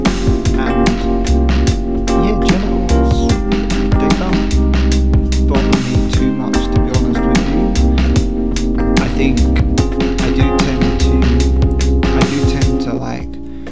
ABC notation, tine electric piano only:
X:1
M:4/4
L:1/16
Q:"Swing 16ths" 1/4=74
K:Fm
V:1 name="Tine electric piano"
[B,DFG]3 [B,DFG]6- [B,DFG] [B,DFG]4 [B,DFB]2 | [A,CEG]3 [A,CEG]8 [A,CEG] z4 | [B,CEG]3 [B,CEG]8 [B,CEG] z4 | [CDFA]3 [CDFA]8 [CDFA] z4 |]